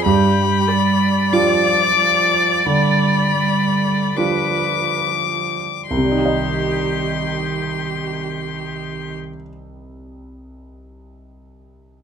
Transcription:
X:1
M:4/4
L:1/8
Q:1/4=39
K:Cm
V:1 name="Violin"
=b2 d'2 b2 d'2 | c'8 |]
V:2 name="Viola"
G d4- d =B z | G8 |]
V:3 name="Grand piano"
G,,2 [G,DF]2 D,2 [G,DF]2 | [C,,C,G,EGe]8 |]
V:4 name="Cello" clef=bass
G, G, F, F, G, G, F,2 | E,8 |]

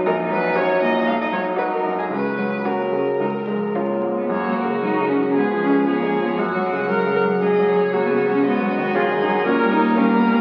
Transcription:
X:1
M:4/4
L:1/16
Q:1/4=116
K:F#
V:1 name="Violin"
A2 B2 c2 d2 e d c2 B A2 G | B4 A8- A2 z2 | c2 A2 A4 B4 c4 | f8 d2 c2 c4 |
d2 d6 c4 e4 |]
V:2 name="Viola"
z4 F4 z4 F4 | z4 F4 z4 E4 | F8 G4 G4 | F4 A2 A2 G4 F4 |
F4 G4 A4 A4 |]
V:3 name="Cello"
D16 | C4 A,2 C2 D2 E,2 G, A,2 B, | A,4 D2 C2 B,2 C2 B, A,2 B, | A,2 G,2 F,6 F,2 A, B,2 C |
B,4 E2 D2 C2 D2 C B,2 C |]
V:4 name="Grand piano" clef=bass
A,,,2 F,2 [CF]2 A,,2 B,,,2 F,2 [DF]2 F,,2 | C,,2 F,2 [CF]2 C,2 C,,2 G,2 [CE]2 G,,2 | (3F,,2 F,2 C,2 (3F,2 C,2 F,2 (3G,,2 E,2 G,2 (3E,2 G,2 E,2 | (3F,,2 F,2 C,2 (3F,2 C,2 F,2 (3C,2 F,2 C,2 (3F,2 C,2 F,2 |
(3G,,2 F,2 D,2 (3F,2 D,2 F,2 (3A,,2 =G,2 A,2 (3G,2 A,2 G,2 |]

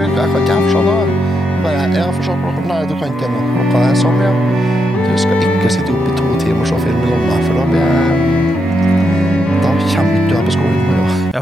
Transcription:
X:1
M:3/4
L:1/8
Q:1/4=64
K:F#phr
V:1 name="Cello"
G2 F3 z | D3 F A2 | G2 F2 E2 | C3 E F2 |]
V:2 name="Cello"
^A, C A, C A, C | B, D B, D B, D | B, C B, C B, C | ^A, G, B, D A, C |]
V:3 name="Cello" clef=bass
C, F, C, F, C, F, | D, F, D, F, G, F, | C, E, C, E, C, E, | F, E, D, E, C, F, |]
V:4 name="Cello" clef=bass
F,,6 | B,,4 G,,2 | E,,6 | F,,2 G,,2 F,,2 |]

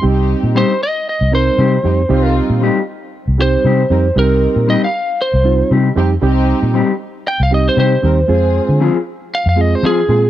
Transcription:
X:1
M:4/4
L:1/16
Q:"Swing 16ths" 1/4=116
K:Cm
V:1 name="Lead electric guitar"
z4 c2 e2 e2 c6- | c2 z8 c6 | B4 e f3 c4 z4 | z8 g f e c c4- |
c4 z4 f f e c A4 |]
V:2 name="String section"
[CEG]4 z8 z2 [CEG] z | [CEF]4 z8 z2 [CEB] z | [CEB]4 z8 z2 [CEG] z | [CEG]4 z8 z2 [CEB] z |
[CFA]4 z8 z2 [CFA] z |]
V:3 name="Clean electric guitar"
z4 [G,CEG]2 z6 [G,CEG]2 z2 | z4 [G,CEG]2 z6 [G,CEG]2 z2 | z4 [G,CEG]2 z6 [G,CEG]2 z2 | z4 [G,CEG]2 z6 [G,CEG]2 z2 |
z4 [F,CFA]2 z6 [F,CFA]2 z2 |]
V:4 name="Reed electric piano"
[G,CEG]4 z6 [G,CEB]2 z2 [G,CEG]2 | [G,CEG]4 z6 [G,CEG]2 z2 [G,CEG]2 | [G,CEG]4 z6 [G,CEF]2 z2 [G,CEG]2 | [G,CEG]4 z6 [G,CEG]2 z2 [G,CEG]2 |
[A,CFA]4 z6 [A,CFA]2 z2 [A,CFA]2 |]
V:5 name="Fingered electric bass" clef=bass
C,,3 B,,2 z4 C,,3 C,2 F,,2 | C,,3 B,,2 z4 C,,3 C,2 F,,2 | C,,3 B,,2 z4 C,,3 C,2 F,,2 | C,,3 B,,2 z4 C,,3 C,2 E,,2 |
F,,3 D,2 z4 F,,3 F,2 B,,2 |]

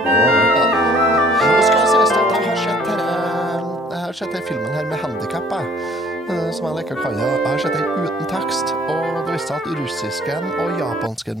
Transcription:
X:1
M:6/8
L:1/16
Q:3/8=87
K:F
V:1 name="Flute"
g'2 f'2 e'2 d'2 e'2 d'2 | f'2 e'2 d'2 c'2 b2 a2 | g6 z6 | a2 a2 a2 a2 a2 a2 |
a2 a2 a2 a2 a2 a2 | ^f6 =f6 | g8- g2 z2 | a6 c'6 |]
V:2 name="Clarinet"
b6 g6 | a6 f6 | e8- e z3 | F2 c4 A2 G4 |
F8- F2 z2 | ^F2 c4 A2 G4 | E6 F G A B A G | F2 c2 B2 A2 G2 E2 |]
V:3 name="Oboe"
g2 f2 e2 d2 e2 d2 | f2 e2 d2 c2 B2 A2 | G6 z6 | F2 c4 A2 G4 |
F8- F2 z2 | ^F2 c4 A2 G4 | E6 F G A B A G | F2 c2 B2 A2 G2 E2 |]
V:4 name="French horn"
_D B, D B, D B, C B, C B, C B, | A,6 G,3 F,3 | E,8- E,2 z2 | z6 C6- |
C6 A,2 B,2 C2 | D6 D6 | C8- C z3 | z6 D6 |]
V:5 name="Bassoon" clef=bass
F,,6 E,,6 | F,,6 B,,6 | C,8- C,2 z2 | F,,6 F,,6 |
F,,6 F,,6 | D,,6 G,,6 | C,8- C,2 z2 | F,,12 |]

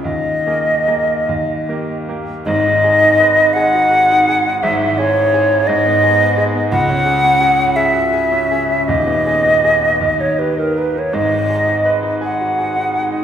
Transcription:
X:1
M:6/8
L:1/16
Q:3/8=55
K:G#m
V:1 name="Flute"
d8- d2 z2 | d6 f6 | e2 c4 d6 | f6 e6 |
d6- d c B A B c | d4 z2 f6 |]
V:2 name="Grand piano"
D,,2 [A,GA]2 [A,GA]2 D,,2 [A,=GA]2 [A,GA]2 | [G,,,G,,] D G D B D G F G D G D | [G,,,G,,] E G E G E G,, B, G B, G B, | C,, C G C G C G F G C G C |
[D,,,D,,] B, G B, G B, D,, D =G D A D | [G,,,G,,] D G D B D G F G D G D |]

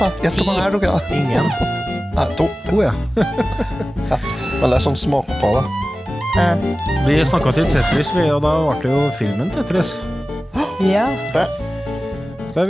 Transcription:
X:1
M:4/4
L:1/8
Q:"Swing" 1/4=228
K:Aphr
V:1 name="Violin"
d F A c d3 e | f a b f3 z2 | d e3 z4 | g a3 z4 |
^c' e'3 z4 | ^f b d' =b c' e a c' | b d f a (3b g d B c | ^c d e f e a z2 |
c2 g f3 e2 | d6 z2 | =B2 ^f e3 d2 | ^c6 z2 |]
V:2 name="Steel-string acoustic guitar"
[D,A,DEA] [DEA] [D,A,DEA] z [D,A,DEA] z [D,A,DEA] z | [C,F,B,FG] [B,FG] [C,F,B,FG] z [C,F,B,FG] z [C,F,B,FG] z | [E,=B,D^G] [B,DG] [E,B,DG] z [E,B,DG] z [E,B,DG] z | [^C,E,A,^CA] [A,CA] [C,E,A,CA] z [C,E,A,CA] z [C,E,A,CA] z |
[^C,E,A,^CG] [A,CG] [C,E,A,CG] z [C,E,A,CG] z [C,E,A,CG] z | [D,A,C^FA] [CFA] [D,A,CFA] z [D,A,CFA] z [D,A,CFA] z | [D,F,B,DG] [B,DG] [D,F,B,DG] z [D,F,B,DG] z [D,F,B,DG] z | [^C,E,A,^CG] [A,CG] [C,E,A,CG] z [C,E,A,CG] z [C,E,A,CG] z |
[D,F,CDA] z [D,F,CDA] [CDA] [D,F,CDA] z [D,F,CDA] z | [D,F,B,DA] z [D,F,B,DA] [B,DA] [D,F,B,DA] z [D,F,B,DA] z | [E,=B,D^G] z [E,B,DG] [B,DG] [E,B,DG] z [E,B,DG] z | [^C,E,A,^CA] z [C,E,A,CA] [A,CA] [C,E,A,CA] z [C,E,A,CA] z |]
V:3 name="Upright bass" clef=bass
A,,,2 C,, z D,, z E,,2 | G,,2 A,,2 B,,2 G,,2 | E,,2 D,,2 ^C,,2 =B,,,2 | A,,,2 G,,,2 A,,,2 G,,,2 |
A,,,2 ^C,,2 F,,2 E,, z | D,,2 G,,2 ^F,,2 A,,2 | G,,2 z2 C,,2 B,,,2 | A,,,2 E,,,2 G,,, z A,,,2 |
D,,4 A,,,4 | B,,,4 F,,,4 | E,,4 =B,,,4 | A,,,4 E,,,4 |]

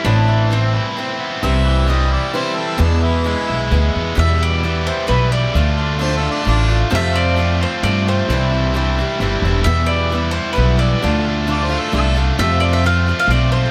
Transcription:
X:1
M:3/4
L:1/16
Q:1/4=131
K:Ephr
V:1 name="Mandolin"
D4 C6 z2 | z12 | z12 | e2 d4 c2 B2 d2- |
d6 z6 | e2 d4 c2 d2 c2- | c6 z6 | e2 d4 c2 B2 d2- |
d6 z6 | e2 d e f3 f d2 c2 |]
V:2 name="Harmonica"
z12 | e4 ^d2 =d2 c2 A2 | D2 E8 z2 | z12 |
z4 (3c2 A2 D2 D3 z | z12 | z12 | z12 |
z4 (3d2 c2 A2 A3 z | z12 |]
V:3 name="Overdriven electric guitar"
A,,2 E,2 C2 E2 C2 B,2 | C,2 E,2 G,2 E2 G,2 C2 | E,,2 E,2 ^G,2 E2 G,2 B,2 | [E,,B,,E,G,B,E]2 [E,G,B,E]2 [E,G,B,E]2 [E,G,B,E]2 [E,,B,,E,G,B,E]2 [E,G,B,E]2 |
[D,A,DF]2 [A,DF]2 [D,A,DF]2 [A,DF]2 [D,A,DF]2 [A,DF]2 | [F,,C,F,A,CF]2 [F,A,CF]2 [F,A,CF]2 [F,A,CF]2 [F,,C,F,A,CF]2 [F,A,CF]2 | [C,E,G,CE]2 [G,CE]2 [E,G,CE]2 [G,CE]2 [C,E,G,CE]2 [G,CE]2 | [E,,B,,E,G,B,E]2 [E,G,B,E]2 [E,G,B,E]2 [E,G,B,E]2 [E,,B,,E,G,B,E]2 [E,G,B,E]2 |
[D,A,DF]2 [A,DF]2 [D,A,DF]2 [A,DF]2 [D,A,DF]2 [A,DF]2 | [F,,C,F,A,CF]2 [F,A,CF]2 [F,A,CF]2 [F,A,CF]2 [F,,C,F,A,CF]2 [F,A,CF]2 |]
V:4 name="Steel-string acoustic guitar"
[A,,E,B,CE]4 [E,CE]4 [E,CE]4 | [C,E,G,CE]4 [E,G,CE]4 [E,G,CE]4 | [E,,B,,E,^G,B,E]4 [E,G,B,E]4 [E,G,B,E]4 | [E,,B,,E,G,B,E]4 [E,G,B,E]4 [E,G,B,E]4 |
[D,A,DF]4 [D,A,DF]4 [D,A,DF]2 [A,DF]2 | [F,,C,F,A,CF]4 [F,A,CF]4 [F,A,CF]2 [F,A,CF]2 | [C,E,G,DE]4 [E,G,DE]2 [G,DE]2 [E,G,DE]2 [G,DE]2 | [E,,B,,E,G,B,E]4 [E,G,B,E]4 [E,G,B,E]4 |
[D,A,DF]4 [D,A,DF]2 [A,DF]2 [D,A,DF]2 [A,DF]2 | [F,,C,F,A,CF]4 [F,A,CF]2 [F,A,CF]2 [F,A,CF]4 |]
V:5 name="Upright bass" clef=bass
A,,,8 z4 | C,,8 z4 | E,,6 B,,,2 D,,2 E,,2 | E,,8 B,,,4 |
D,,8 A,,,4 | F,,8 G,,4 | C,,8 G,,,2 E,,,2 | E,,8 B,,,4 |
D,,8 C,,4 | F,,8 B,,,4 |]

